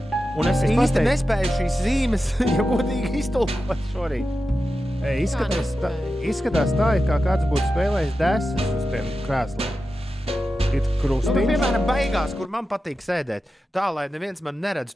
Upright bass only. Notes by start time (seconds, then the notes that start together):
Already playing: G#1
0.42 F1
2.46 G1
4.49 B1
6.52 C2
8.56 G1
10.60 G1
12.30 muted upright bass stroke